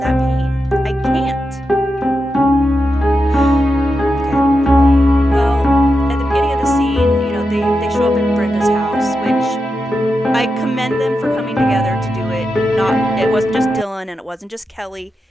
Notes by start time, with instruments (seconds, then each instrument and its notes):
0.04 upright bass C2, felt piano C4
0.71 felt piano G4
1.04 felt piano C4
1.70 felt piano G4
2.02 felt piano C4
2.34 upright bass C#2, string section C#3 E3 D#4, felt piano C#4
3.01 felt piano G#4
3.34 felt piano C#4
3.99 felt piano G#4
4.33 felt piano C#4
4.65 upright bass C#2, felt piano C#4, string section E4
5.31 felt piano G#4
5.64 felt piano C#4
6.30 felt piano G#4
6.63 felt piano C#4
6.96 upright bass E2, string section G#3, felt piano B3
7.62 felt piano G#4
7.95 felt piano B3
8.60 felt piano G#4
8.93 felt piano C4
9.26 string section C3 A3, felt piano C4
9.92 felt piano A4
10.25 felt piano C4
10.91 felt piano A4
11.23 felt piano D4
11.56 upright bass A1, string section C3 A3 E4, felt piano C4
12.55 felt piano A4
12.88 felt piano C4
13.22 felt piano A4
13.55 felt piano C4